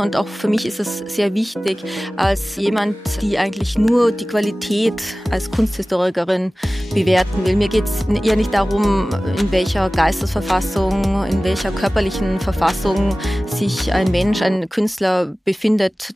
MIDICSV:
0, 0, Header, 1, 5, 480
1, 0, Start_track
1, 0, Key_signature, 5, "major"
1, 0, Tempo, 550459
1, 24, Time_signature, 4, 2, 24, 8
1, 12701, End_track
2, 0, Start_track
2, 0, Title_t, "Synth stab"
2, 0, Program_c, 0, 62
2, 24, Note_on_c, 0, 54, 81
2, 24, Note_on_c, 0, 61, 76
2, 27, Note_on_c, 0, 64, 79
2, 28, Note_on_c, 0, 71, 96
2, 276, Note_off_c, 0, 54, 0
2, 276, Note_off_c, 0, 61, 0
2, 277, Note_off_c, 0, 64, 0
2, 278, Note_off_c, 0, 71, 0
2, 392, Note_on_c, 0, 54, 85
2, 394, Note_on_c, 0, 61, 80
2, 395, Note_on_c, 0, 64, 78
2, 396, Note_on_c, 0, 71, 91
2, 642, Note_off_c, 0, 54, 0
2, 643, Note_off_c, 0, 61, 0
2, 644, Note_off_c, 0, 64, 0
2, 644, Note_off_c, 0, 71, 0
2, 746, Note_on_c, 0, 54, 87
2, 748, Note_on_c, 0, 61, 82
2, 750, Note_on_c, 0, 64, 84
2, 750, Note_on_c, 0, 71, 101
2, 1167, Note_off_c, 0, 54, 0
2, 1168, Note_off_c, 0, 61, 0
2, 1169, Note_off_c, 0, 64, 0
2, 1169, Note_off_c, 0, 71, 0
2, 1352, Note_on_c, 0, 54, 88
2, 1353, Note_on_c, 0, 61, 78
2, 1354, Note_on_c, 0, 64, 80
2, 1356, Note_on_c, 0, 71, 96
2, 1515, Note_off_c, 0, 54, 0
2, 1515, Note_off_c, 0, 61, 0
2, 1516, Note_off_c, 0, 64, 0
2, 1517, Note_off_c, 0, 71, 0
2, 1591, Note_on_c, 0, 54, 85
2, 1593, Note_on_c, 0, 61, 80
2, 1594, Note_on_c, 0, 64, 83
2, 1595, Note_on_c, 0, 71, 99
2, 1696, Note_off_c, 0, 54, 0
2, 1698, Note_off_c, 0, 61, 0
2, 1706, Note_off_c, 0, 64, 0
2, 1706, Note_off_c, 0, 71, 0
2, 1706, Note_on_c, 0, 54, 93
2, 1709, Note_on_c, 0, 61, 80
2, 1710, Note_on_c, 0, 63, 78
2, 1711, Note_on_c, 0, 70, 104
2, 2185, Note_off_c, 0, 54, 0
2, 2187, Note_off_c, 0, 61, 0
2, 2187, Note_off_c, 0, 63, 0
2, 2188, Note_off_c, 0, 70, 0
2, 2312, Note_on_c, 0, 54, 87
2, 2313, Note_on_c, 0, 61, 78
2, 2315, Note_on_c, 0, 63, 81
2, 2316, Note_on_c, 0, 70, 97
2, 2562, Note_off_c, 0, 54, 0
2, 2563, Note_off_c, 0, 61, 0
2, 2564, Note_off_c, 0, 63, 0
2, 2564, Note_off_c, 0, 70, 0
2, 2663, Note_on_c, 0, 54, 91
2, 2664, Note_on_c, 0, 61, 82
2, 2665, Note_on_c, 0, 63, 85
2, 2667, Note_on_c, 0, 70, 101
2, 3086, Note_off_c, 0, 54, 0
2, 3086, Note_off_c, 0, 61, 0
2, 3087, Note_off_c, 0, 63, 0
2, 3088, Note_off_c, 0, 70, 0
2, 3268, Note_on_c, 0, 54, 85
2, 3270, Note_on_c, 0, 61, 80
2, 3272, Note_on_c, 0, 63, 78
2, 3273, Note_on_c, 0, 70, 94
2, 3433, Note_off_c, 0, 54, 0
2, 3434, Note_off_c, 0, 61, 0
2, 3435, Note_off_c, 0, 63, 0
2, 3435, Note_off_c, 0, 70, 0
2, 3510, Note_on_c, 0, 54, 87
2, 3510, Note_on_c, 0, 61, 80
2, 3512, Note_on_c, 0, 63, 82
2, 3513, Note_on_c, 0, 70, 93
2, 3761, Note_off_c, 0, 54, 0
2, 3761, Note_off_c, 0, 61, 0
2, 3762, Note_off_c, 0, 63, 0
2, 3763, Note_off_c, 0, 70, 0
2, 3861, Note_on_c, 0, 54, 82
2, 3864, Note_on_c, 0, 59, 81
2, 3864, Note_on_c, 0, 63, 79
2, 3867, Note_on_c, 0, 68, 96
2, 4115, Note_off_c, 0, 54, 0
2, 4116, Note_off_c, 0, 59, 0
2, 4116, Note_off_c, 0, 63, 0
2, 4117, Note_off_c, 0, 68, 0
2, 4231, Note_on_c, 0, 54, 85
2, 4231, Note_on_c, 0, 59, 77
2, 4233, Note_on_c, 0, 63, 75
2, 4233, Note_on_c, 0, 68, 93
2, 4481, Note_off_c, 0, 54, 0
2, 4482, Note_off_c, 0, 59, 0
2, 4483, Note_off_c, 0, 63, 0
2, 4483, Note_off_c, 0, 68, 0
2, 4580, Note_on_c, 0, 54, 92
2, 4582, Note_on_c, 0, 59, 82
2, 4584, Note_on_c, 0, 63, 84
2, 4586, Note_on_c, 0, 68, 103
2, 4822, Note_off_c, 0, 54, 0
2, 4823, Note_off_c, 0, 59, 0
2, 4824, Note_off_c, 0, 63, 0
2, 4825, Note_off_c, 0, 68, 0
2, 5781, Note_on_c, 0, 54, 81
2, 5783, Note_on_c, 0, 59, 78
2, 5784, Note_on_c, 0, 63, 81
2, 5785, Note_on_c, 0, 68, 95
2, 5955, Note_off_c, 0, 54, 0
2, 5955, Note_off_c, 0, 59, 0
2, 5956, Note_off_c, 0, 63, 0
2, 5956, Note_off_c, 0, 68, 0
2, 6022, Note_on_c, 0, 54, 83
2, 6023, Note_on_c, 0, 59, 79
2, 6025, Note_on_c, 0, 63, 80
2, 6027, Note_on_c, 0, 68, 90
2, 6275, Note_off_c, 0, 54, 0
2, 6276, Note_off_c, 0, 59, 0
2, 6277, Note_off_c, 0, 63, 0
2, 6278, Note_off_c, 0, 68, 0
2, 6389, Note_on_c, 0, 54, 85
2, 6389, Note_on_c, 0, 59, 76
2, 6393, Note_on_c, 0, 63, 82
2, 6394, Note_on_c, 0, 68, 100
2, 6641, Note_off_c, 0, 54, 0
2, 6641, Note_off_c, 0, 59, 0
2, 6643, Note_off_c, 0, 63, 0
2, 6643, Note_off_c, 0, 68, 0
2, 6739, Note_on_c, 0, 54, 90
2, 6742, Note_on_c, 0, 59, 78
2, 6742, Note_on_c, 0, 63, 81
2, 6744, Note_on_c, 0, 68, 100
2, 6994, Note_off_c, 0, 54, 0
2, 6995, Note_off_c, 0, 59, 0
2, 6995, Note_off_c, 0, 63, 0
2, 6996, Note_off_c, 0, 68, 0
2, 7107, Note_on_c, 0, 54, 90
2, 7110, Note_on_c, 0, 59, 80
2, 7110, Note_on_c, 0, 63, 81
2, 7111, Note_on_c, 0, 68, 97
2, 7273, Note_off_c, 0, 54, 0
2, 7274, Note_off_c, 0, 59, 0
2, 7274, Note_off_c, 0, 63, 0
2, 7274, Note_off_c, 0, 68, 0
2, 7348, Note_on_c, 0, 54, 88
2, 7350, Note_on_c, 0, 59, 84
2, 7351, Note_on_c, 0, 63, 83
2, 7352, Note_on_c, 0, 68, 93
2, 7600, Note_off_c, 0, 54, 0
2, 7601, Note_off_c, 0, 59, 0
2, 7602, Note_off_c, 0, 63, 0
2, 7602, Note_off_c, 0, 68, 0
2, 7699, Note_on_c, 0, 54, 87
2, 7701, Note_on_c, 0, 61, 75
2, 7703, Note_on_c, 0, 64, 79
2, 7705, Note_on_c, 0, 71, 95
2, 7873, Note_off_c, 0, 54, 0
2, 7875, Note_off_c, 0, 61, 0
2, 7875, Note_off_c, 0, 64, 0
2, 7877, Note_off_c, 0, 71, 0
2, 7939, Note_on_c, 0, 54, 87
2, 7941, Note_on_c, 0, 61, 80
2, 7942, Note_on_c, 0, 64, 79
2, 7943, Note_on_c, 0, 71, 96
2, 8193, Note_off_c, 0, 54, 0
2, 8195, Note_off_c, 0, 61, 0
2, 8195, Note_off_c, 0, 64, 0
2, 8196, Note_off_c, 0, 71, 0
2, 8310, Note_on_c, 0, 54, 85
2, 8311, Note_on_c, 0, 61, 83
2, 8313, Note_on_c, 0, 64, 77
2, 8314, Note_on_c, 0, 71, 91
2, 8561, Note_off_c, 0, 54, 0
2, 8562, Note_off_c, 0, 61, 0
2, 8563, Note_off_c, 0, 64, 0
2, 8563, Note_off_c, 0, 71, 0
2, 8663, Note_on_c, 0, 54, 88
2, 8665, Note_on_c, 0, 61, 79
2, 8666, Note_on_c, 0, 64, 81
2, 8667, Note_on_c, 0, 66, 98
2, 8916, Note_off_c, 0, 54, 0
2, 8917, Note_off_c, 0, 61, 0
2, 8917, Note_off_c, 0, 64, 0
2, 8917, Note_off_c, 0, 66, 0
2, 9031, Note_on_c, 0, 54, 92
2, 9032, Note_on_c, 0, 61, 80
2, 9033, Note_on_c, 0, 64, 80
2, 9035, Note_on_c, 0, 71, 96
2, 9195, Note_off_c, 0, 54, 0
2, 9195, Note_off_c, 0, 61, 0
2, 9195, Note_off_c, 0, 64, 0
2, 9196, Note_off_c, 0, 71, 0
2, 9268, Note_on_c, 0, 54, 91
2, 9270, Note_on_c, 0, 61, 81
2, 9272, Note_on_c, 0, 64, 80
2, 9273, Note_on_c, 0, 71, 96
2, 9370, Note_off_c, 0, 54, 0
2, 9372, Note_off_c, 0, 61, 0
2, 9381, Note_on_c, 0, 54, 95
2, 9383, Note_on_c, 0, 61, 85
2, 9385, Note_off_c, 0, 64, 0
2, 9385, Note_off_c, 0, 71, 0
2, 9385, Note_on_c, 0, 63, 82
2, 9386, Note_on_c, 0, 70, 98
2, 9772, Note_off_c, 0, 54, 0
2, 9773, Note_off_c, 0, 61, 0
2, 9775, Note_off_c, 0, 63, 0
2, 9775, Note_off_c, 0, 70, 0
2, 9863, Note_on_c, 0, 54, 86
2, 9863, Note_on_c, 0, 61, 81
2, 9864, Note_on_c, 0, 63, 79
2, 9866, Note_on_c, 0, 70, 96
2, 10115, Note_off_c, 0, 54, 0
2, 10116, Note_off_c, 0, 61, 0
2, 10116, Note_off_c, 0, 63, 0
2, 10117, Note_off_c, 0, 70, 0
2, 10228, Note_on_c, 0, 54, 88
2, 10229, Note_on_c, 0, 61, 79
2, 10231, Note_on_c, 0, 63, 83
2, 10232, Note_on_c, 0, 70, 97
2, 10480, Note_off_c, 0, 54, 0
2, 10481, Note_off_c, 0, 61, 0
2, 10482, Note_off_c, 0, 63, 0
2, 10482, Note_off_c, 0, 70, 0
2, 10580, Note_on_c, 0, 54, 89
2, 10581, Note_on_c, 0, 61, 76
2, 10583, Note_on_c, 0, 63, 80
2, 10584, Note_on_c, 0, 70, 95
2, 10834, Note_off_c, 0, 54, 0
2, 10835, Note_off_c, 0, 61, 0
2, 10835, Note_off_c, 0, 63, 0
2, 10836, Note_off_c, 0, 70, 0
2, 10950, Note_on_c, 0, 54, 86
2, 10951, Note_on_c, 0, 61, 81
2, 10952, Note_on_c, 0, 63, 84
2, 10954, Note_on_c, 0, 70, 100
2, 11114, Note_off_c, 0, 54, 0
2, 11114, Note_off_c, 0, 61, 0
2, 11115, Note_off_c, 0, 63, 0
2, 11116, Note_off_c, 0, 70, 0
2, 11190, Note_on_c, 0, 54, 91
2, 11192, Note_on_c, 0, 61, 82
2, 11192, Note_on_c, 0, 63, 78
2, 11194, Note_on_c, 0, 70, 101
2, 11441, Note_off_c, 0, 54, 0
2, 11442, Note_off_c, 0, 61, 0
2, 11442, Note_off_c, 0, 63, 0
2, 11443, Note_off_c, 0, 70, 0
2, 11540, Note_on_c, 0, 54, 89
2, 11543, Note_on_c, 0, 59, 78
2, 11543, Note_on_c, 0, 63, 79
2, 11544, Note_on_c, 0, 68, 95
2, 11714, Note_off_c, 0, 54, 0
2, 11715, Note_off_c, 0, 59, 0
2, 11716, Note_off_c, 0, 63, 0
2, 11716, Note_off_c, 0, 68, 0
2, 11782, Note_on_c, 0, 54, 86
2, 11783, Note_on_c, 0, 59, 78
2, 11785, Note_on_c, 0, 63, 80
2, 11786, Note_on_c, 0, 68, 98
2, 12035, Note_off_c, 0, 54, 0
2, 12036, Note_off_c, 0, 59, 0
2, 12036, Note_off_c, 0, 63, 0
2, 12037, Note_off_c, 0, 68, 0
2, 12150, Note_on_c, 0, 54, 90
2, 12151, Note_on_c, 0, 59, 81
2, 12153, Note_on_c, 0, 63, 81
2, 12155, Note_on_c, 0, 68, 95
2, 12401, Note_off_c, 0, 54, 0
2, 12402, Note_off_c, 0, 59, 0
2, 12403, Note_off_c, 0, 63, 0
2, 12404, Note_off_c, 0, 68, 0
2, 12504, Note_on_c, 0, 54, 89
2, 12505, Note_on_c, 0, 59, 77
2, 12507, Note_on_c, 0, 63, 80
2, 12508, Note_on_c, 0, 68, 95
2, 12701, Note_off_c, 0, 54, 0
2, 12701, Note_off_c, 0, 59, 0
2, 12701, Note_off_c, 0, 63, 0
2, 12701, Note_off_c, 0, 68, 0
2, 12701, End_track
3, 0, Start_track
3, 0, Title_t, "Analog synth pad"
3, 0, Program_c, 1, 89
3, 5787, Note_on_c, 1, 56, 86
3, 5787, Note_on_c, 1, 63, 75
3, 5787, Note_on_c, 1, 66, 78
3, 5787, Note_on_c, 1, 71, 93
3, 7687, Note_off_c, 1, 56, 0
3, 7687, Note_off_c, 1, 63, 0
3, 7687, Note_off_c, 1, 66, 0
3, 7708, Note_on_c, 1, 61, 78
3, 7710, Note_on_c, 1, 54, 81
3, 7710, Note_on_c, 1, 64, 75
3, 9351, Note_off_c, 1, 71, 0
3, 9370, Note_off_c, 1, 54, 0
3, 9370, Note_off_c, 1, 64, 0
3, 9386, Note_on_c, 1, 58, 77
3, 9386, Note_on_c, 1, 66, 95
3, 9387, Note_on_c, 1, 51, 84
3, 11511, Note_off_c, 1, 61, 0
3, 11523, Note_off_c, 1, 66, 0
3, 11524, Note_off_c, 1, 58, 0
3, 11544, Note_on_c, 1, 59, 91
3, 11545, Note_on_c, 1, 56, 76
3, 12701, Note_off_c, 1, 51, 0
3, 12701, Note_off_c, 1, 56, 0
3, 12701, Note_off_c, 1, 59, 0
3, 12701, End_track
4, 0, Start_track
4, 0, Title_t, "Sub bass"
4, 0, Program_c, 2, 38
4, 5785, Note_on_c, 2, 32, 110
4, 5941, Note_off_c, 2, 32, 0
4, 6024, Note_on_c, 2, 44, 102
4, 6107, Note_off_c, 2, 44, 0
4, 6151, Note_on_c, 2, 44, 101
4, 6225, Note_off_c, 2, 44, 0
4, 6264, Note_on_c, 2, 32, 95
4, 6420, Note_off_c, 2, 32, 0
4, 6505, Note_on_c, 2, 44, 104
4, 6661, Note_off_c, 2, 44, 0
4, 6743, Note_on_c, 2, 32, 105
4, 6983, Note_on_c, 2, 44, 94
4, 6996, Note_off_c, 2, 32, 0
4, 7139, Note_off_c, 2, 44, 0
4, 7225, Note_on_c, 2, 32, 92
4, 7381, Note_off_c, 2, 32, 0
4, 7463, Note_on_c, 2, 29, 81
4, 7620, Note_off_c, 2, 29, 0
4, 7703, Note_on_c, 2, 30, 104
4, 7859, Note_off_c, 2, 30, 0
4, 7942, Note_on_c, 2, 42, 100
4, 8026, Note_off_c, 2, 42, 0
4, 8071, Note_on_c, 2, 42, 103
4, 8144, Note_off_c, 2, 42, 0
4, 8184, Note_on_c, 2, 30, 97
4, 8340, Note_off_c, 2, 30, 0
4, 8425, Note_on_c, 2, 42, 98
4, 8581, Note_off_c, 2, 42, 0
4, 8665, Note_on_c, 2, 30, 106
4, 8821, Note_off_c, 2, 30, 0
4, 8903, Note_on_c, 2, 42, 100
4, 9060, Note_off_c, 2, 42, 0
4, 9144, Note_on_c, 2, 30, 93
4, 9300, Note_off_c, 2, 30, 0
4, 9383, Note_on_c, 2, 27, 101
4, 9696, Note_off_c, 2, 27, 0
4, 9864, Note_on_c, 2, 39, 103
4, 9947, Note_off_c, 2, 39, 0
4, 9990, Note_on_c, 2, 39, 95
4, 10064, Note_off_c, 2, 39, 0
4, 10103, Note_on_c, 2, 27, 95
4, 10260, Note_off_c, 2, 27, 0
4, 10344, Note_on_c, 2, 39, 102
4, 10500, Note_off_c, 2, 39, 0
4, 10582, Note_on_c, 2, 27, 104
4, 10739, Note_off_c, 2, 27, 0
4, 10823, Note_on_c, 2, 39, 102
4, 10979, Note_off_c, 2, 39, 0
4, 11063, Note_on_c, 2, 27, 98
4, 11219, Note_off_c, 2, 27, 0
4, 11302, Note_on_c, 2, 34, 83
4, 11459, Note_off_c, 2, 34, 0
4, 11542, Note_on_c, 2, 35, 117
4, 11699, Note_off_c, 2, 35, 0
4, 11783, Note_on_c, 2, 47, 96
4, 11866, Note_off_c, 2, 47, 0
4, 11910, Note_on_c, 2, 47, 102
4, 11984, Note_off_c, 2, 47, 0
4, 12024, Note_on_c, 2, 35, 94
4, 12180, Note_off_c, 2, 35, 0
4, 12265, Note_on_c, 2, 47, 108
4, 12421, Note_off_c, 2, 47, 0
4, 12701, End_track
5, 0, Start_track
5, 0, Title_t, "Drums"
5, 505, Note_on_c, 9, 26, 97
5, 593, Note_off_c, 9, 26, 0
5, 1463, Note_on_c, 9, 26, 99
5, 1551, Note_off_c, 9, 26, 0
5, 1945, Note_on_c, 9, 36, 111
5, 2032, Note_off_c, 9, 36, 0
5, 2424, Note_on_c, 9, 26, 101
5, 2511, Note_off_c, 9, 26, 0
5, 2665, Note_on_c, 9, 36, 87
5, 2752, Note_off_c, 9, 36, 0
5, 3143, Note_on_c, 9, 36, 79
5, 3230, Note_off_c, 9, 36, 0
5, 3384, Note_on_c, 9, 26, 101
5, 3471, Note_off_c, 9, 26, 0
5, 3866, Note_on_c, 9, 42, 100
5, 3953, Note_off_c, 9, 42, 0
5, 4106, Note_on_c, 9, 42, 74
5, 4194, Note_off_c, 9, 42, 0
5, 4344, Note_on_c, 9, 26, 101
5, 4344, Note_on_c, 9, 42, 88
5, 4431, Note_off_c, 9, 26, 0
5, 4432, Note_off_c, 9, 42, 0
5, 4583, Note_on_c, 9, 42, 67
5, 4584, Note_on_c, 9, 36, 86
5, 4670, Note_off_c, 9, 42, 0
5, 4672, Note_off_c, 9, 36, 0
5, 4710, Note_on_c, 9, 42, 67
5, 4797, Note_off_c, 9, 42, 0
5, 4823, Note_on_c, 9, 38, 80
5, 4824, Note_on_c, 9, 36, 101
5, 4910, Note_off_c, 9, 38, 0
5, 4911, Note_off_c, 9, 36, 0
5, 5784, Note_on_c, 9, 36, 109
5, 5784, Note_on_c, 9, 42, 101
5, 5784, Note_on_c, 9, 49, 92
5, 5871, Note_off_c, 9, 36, 0
5, 5871, Note_off_c, 9, 42, 0
5, 5871, Note_off_c, 9, 49, 0
5, 6026, Note_on_c, 9, 42, 77
5, 6113, Note_off_c, 9, 42, 0
5, 6262, Note_on_c, 9, 39, 100
5, 6263, Note_on_c, 9, 42, 91
5, 6350, Note_off_c, 9, 39, 0
5, 6350, Note_off_c, 9, 42, 0
5, 6503, Note_on_c, 9, 42, 66
5, 6505, Note_on_c, 9, 36, 88
5, 6590, Note_off_c, 9, 42, 0
5, 6592, Note_off_c, 9, 36, 0
5, 6745, Note_on_c, 9, 42, 78
5, 6833, Note_off_c, 9, 42, 0
5, 6983, Note_on_c, 9, 36, 82
5, 6983, Note_on_c, 9, 42, 79
5, 7070, Note_off_c, 9, 36, 0
5, 7070, Note_off_c, 9, 42, 0
5, 7223, Note_on_c, 9, 39, 100
5, 7224, Note_on_c, 9, 42, 81
5, 7311, Note_off_c, 9, 39, 0
5, 7311, Note_off_c, 9, 42, 0
5, 7465, Note_on_c, 9, 42, 62
5, 7552, Note_off_c, 9, 42, 0
5, 7593, Note_on_c, 9, 42, 54
5, 7681, Note_off_c, 9, 42, 0
5, 7705, Note_on_c, 9, 42, 101
5, 7792, Note_off_c, 9, 42, 0
5, 7947, Note_on_c, 9, 42, 74
5, 8034, Note_off_c, 9, 42, 0
5, 8185, Note_on_c, 9, 39, 103
5, 8185, Note_on_c, 9, 42, 85
5, 8272, Note_off_c, 9, 39, 0
5, 8272, Note_off_c, 9, 42, 0
5, 8425, Note_on_c, 9, 36, 94
5, 8425, Note_on_c, 9, 42, 68
5, 8512, Note_off_c, 9, 36, 0
5, 8512, Note_off_c, 9, 42, 0
5, 8665, Note_on_c, 9, 36, 85
5, 8666, Note_on_c, 9, 42, 81
5, 8752, Note_off_c, 9, 36, 0
5, 8753, Note_off_c, 9, 42, 0
5, 8903, Note_on_c, 9, 36, 82
5, 8905, Note_on_c, 9, 42, 78
5, 8990, Note_off_c, 9, 36, 0
5, 8992, Note_off_c, 9, 42, 0
5, 9144, Note_on_c, 9, 39, 103
5, 9145, Note_on_c, 9, 42, 82
5, 9231, Note_off_c, 9, 39, 0
5, 9232, Note_off_c, 9, 42, 0
5, 9383, Note_on_c, 9, 36, 87
5, 9384, Note_on_c, 9, 42, 64
5, 9471, Note_off_c, 9, 36, 0
5, 9471, Note_off_c, 9, 42, 0
5, 9513, Note_on_c, 9, 42, 55
5, 9600, Note_off_c, 9, 42, 0
5, 9625, Note_on_c, 9, 36, 110
5, 9625, Note_on_c, 9, 42, 109
5, 9712, Note_off_c, 9, 36, 0
5, 9713, Note_off_c, 9, 42, 0
5, 9867, Note_on_c, 9, 42, 78
5, 9954, Note_off_c, 9, 42, 0
5, 10104, Note_on_c, 9, 39, 104
5, 10105, Note_on_c, 9, 42, 87
5, 10191, Note_off_c, 9, 39, 0
5, 10192, Note_off_c, 9, 42, 0
5, 10343, Note_on_c, 9, 42, 68
5, 10345, Note_on_c, 9, 36, 91
5, 10431, Note_off_c, 9, 42, 0
5, 10432, Note_off_c, 9, 36, 0
5, 10586, Note_on_c, 9, 42, 83
5, 10673, Note_off_c, 9, 42, 0
5, 10822, Note_on_c, 9, 36, 84
5, 10824, Note_on_c, 9, 42, 81
5, 10910, Note_off_c, 9, 36, 0
5, 10911, Note_off_c, 9, 42, 0
5, 11063, Note_on_c, 9, 39, 100
5, 11064, Note_on_c, 9, 42, 83
5, 11150, Note_off_c, 9, 39, 0
5, 11151, Note_off_c, 9, 42, 0
5, 11305, Note_on_c, 9, 42, 63
5, 11393, Note_off_c, 9, 42, 0
5, 11432, Note_on_c, 9, 42, 55
5, 11519, Note_off_c, 9, 42, 0
5, 11543, Note_on_c, 9, 42, 107
5, 11631, Note_off_c, 9, 42, 0
5, 11785, Note_on_c, 9, 42, 79
5, 11872, Note_off_c, 9, 42, 0
5, 12024, Note_on_c, 9, 39, 100
5, 12024, Note_on_c, 9, 42, 94
5, 12111, Note_off_c, 9, 39, 0
5, 12111, Note_off_c, 9, 42, 0
5, 12264, Note_on_c, 9, 42, 69
5, 12265, Note_on_c, 9, 36, 95
5, 12351, Note_off_c, 9, 42, 0
5, 12352, Note_off_c, 9, 36, 0
5, 12391, Note_on_c, 9, 42, 66
5, 12478, Note_off_c, 9, 42, 0
5, 12701, End_track
0, 0, End_of_file